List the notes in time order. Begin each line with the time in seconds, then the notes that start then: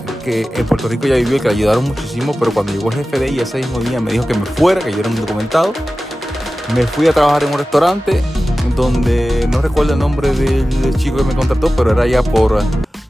Already playing: D#3 F#3 A#3 F4 C#5
0.08 F#4, snare, closed hi-hat
0.20 closed hi-hat
0.32 A#4, open hi-hat, mid tom
0.44 F#4, closed hi-hat
0.55 D#3 F#3 D#4 F4 A#4, snare, closed hi-hat
0.68 D#3 D#5, closed hi-hat
0.79 D#3 F#4, snare, open hi-hat, mid tom
0.91 D#3 F#3 A#3 F4, closed hi-hat
1.03 D#3 D#4, snare, closed hi-hat
1.15 D#3 A#4, closed hi-hat
1.26 A#3, snare, open hi-hat
1.39 D#3 F#3 A#3 F4, closed hi-hat
1.50 D#3 F#3 D#4 F4, snare, closed hi-hat, mid tom
1.62 D#3 D#5, closed hi-hat
1.74 D#3 F#4, snare, open hi-hat
1.86 D#3 F#3 A#3 F4, closed hi-hat
1.97 D#3 D#4, snare, closed hi-hat
2.09 D#3 A#4, closed hi-hat
2.21 A#3, snare, open hi-hat, mid tom
2.33 D#3 F#3 A#3 F4, closed hi-hat
2.44 D#3 F#3 D#4 F4, snare, closed hi-hat
2.57 D#3 D#5, closed hi-hat
2.68 D#3 F#4, snare, open hi-hat
2.80 D#3 F#3 A#3 F4, closed hi-hat
2.92 D#3 D#4, snare, closed hi-hat, mid tom
3.04 D#3 A#4, closed hi-hat
3.15 A#3, snare, open hi-hat
3.27 D#3 F#3 A#3 F4, closed hi-hat
3.39 D#3 F#3 D#4 F4, snare, closed hi-hat
3.51 D#3 D#5, closed hi-hat
3.63 D#3 F#4, snare, open hi-hat, mid tom
3.75 D#3 F#3 A#3 F4, closed hi-hat
3.86 D#3 D#4, snare, closed hi-hat
3.98 D#3 A#4, closed hi-hat
4.10 A#3, snare, open hi-hat
4.22 D#3 F#3 A#3 F4, closed hi-hat
4.33 D#3 F#3 D#4 F4, snare, closed hi-hat, mid tom
4.46 D#3 D#5, snare, closed hi-hat
4.57 D#3 F#4, snare, open hi-hat
4.69 D#3 F#3 A#3 F4, snare, closed hi-hat
4.81 D#3 F#3 D#4 F4, snare, closed hi-hat
4.93 D#3 D#5, snare, closed hi-hat
5.04 D#3 F#4, snare, open hi-hat, mid tom
5.16 D#3 F#3 A#3 F4, snare, closed hi-hat
5.28 D#3 F#3 D#4 F4, snare, closed hi-hat
5.40 D#3 D#5, snare, closed hi-hat
5.51 D#3 F#4, snare, open hi-hat
5.64 D#3 F#3 A#3 F4, snare, closed hi-hat
5.75 D#3 F#3 D#4 F4, snare, closed hi-hat, mid tom
5.87 D#3 D#5, snare, closed hi-hat
5.99 D#3 F#4, snare, open hi-hat
6.11 D#3 F#3 A#3 F4, snare, closed hi-hat
6.22 D#3 F#3 D#4 F4, snare, closed hi-hat
6.28 snare
6.35 D#3 D#5, snare, closed hi-hat
6.40 snare
6.46 D#3 F#3 D#4 F4, snare, open hi-hat, mid tom
6.52 snare
6.58 D#3 D#5, snare, closed hi-hat
6.64 snare
6.70 D#3 F#3 D#4 F4, snare, closed hi-hat
6.76 snare
6.82 D#3 D#5, snare, closed hi-hat
6.88 snare
6.93 D#3 F#3 D#4 F4, snare, open hi-hat
6.99 snare
7.05 D#3 D#5, snare, closed hi-hat
7.11 snare
7.17 D#3 F#3 D#4 F4, snare, closed hi-hat, mid tom
7.23 snare
7.29 D#3 D#5, snare, closed hi-hat
7.35 snare
7.40 D#3 F#3 D#4 F4, snare, open hi-hat
7.47 snare
7.53 D#3 D#5, snare, closed hi-hat
7.58 snare
7.88 clap
8.11 D#3 F#3 A#3 D#4 F4 D#5, kick, closed hi-hat, crash
8.24 D#2 D#3 D#5 D#6, closed hi-hat
8.35 D#1 D#2 D#3 F#4 F#5, open hi-hat, mid tom
8.47 D#1 A#2 D#3 F#3 A#3 F4, closed hi-hat
8.59 D#2 D#3 D#4 D#5, kick, clap, closed hi-hat
8.71 D#1 D#2 D#3 A#4 A#5, closed hi-hat
8.82 D#1 A#2 A#3, open hi-hat
8.94 D#1 D#2 D#3 F#3 A#3 F4 A#4, closed hi-hat
9.06 D#3 A#4 A#5, kick, closed hi-hat, mid tom
9.18 A#3 A#4, closed hi-hat
9.29 D#1 D#2 D#3 F#4 F#5, open hi-hat
9.42 D#1 D#2 D#3 F#5 F#6, closed hi-hat
9.53 D#4 D#5, kick, clap, closed hi-hat
9.65 D#2 D#3, closed hi-hat
9.77 D#1 D#3 D#4 D#5 D#6, open hi-hat, mid tom
9.89 D#2 D#3 A#3 A#4, closed hi-hat
10.00 D#3 F3 F#3 D#4 F4 D#5, kick, closed hi-hat
10.13 D#2 D#3 D#5 D#6, closed hi-hat
10.24 D#1 F#3 F#4 F#5, open hi-hat
10.36 D#1 D#2 D#3 F#3 F4, closed hi-hat
10.48 F#3 D#4 F#4 D#5, kick, clap, closed hi-hat, mid tom
10.60 D#1 D#2 D#3 A#4 A#5, closed hi-hat
10.71 D#1 D#3 D#4, open hi-hat
10.83 D#1 D#3 F#3 A#3 F4 A#4, closed hi-hat
10.95 A#4 A#5, kick, closed hi-hat
11.07 A#3 A#4, closed hi-hat
11.18 D#1 F#4 F#5, open hi-hat, mid tom
11.31 D#1 F#5 F#6, closed hi-hat
11.42 D#4 D#5, kick, clap, closed hi-hat
11.54 closed hi-hat
11.66 D#1 D#5 D#6, open hi-hat
11.78 D#2 A#3 A#4, closed hi-hat
11.89 D#3 F#3 D#4 F4 F#4 G#4 D#5, kick, closed hi-hat, mid tom
12.01 A#2 A#3 D#5 D#6, closed hi-hat
12.13 D#1 A#2 A#3 F#4 F#5, open hi-hat
12.25 D#1 D#3 F#3 D#4 F4, closed hi-hat
12.37 A#2 A#3 D#4 D#5, kick, clap, closed hi-hat
12.49 D#1 A#2 A#3 A#4 A#5, closed hi-hat
12.60 D#1 D#3 D#4, open hi-hat, mid tom
12.72 D#1 A#2 D#3 F#3 A#3 F4 A#4, closed hi-hat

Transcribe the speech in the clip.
que, en Puerto Rico ya vivió y que le ayudaron muchísimo, pero cuando llegó el ella ese mismo día me dijo que me fuera, que yo era un documentado. Me fui a trabajar en un restaurante donde no recuerdo el nombre del chico que me contrató, pero era ya por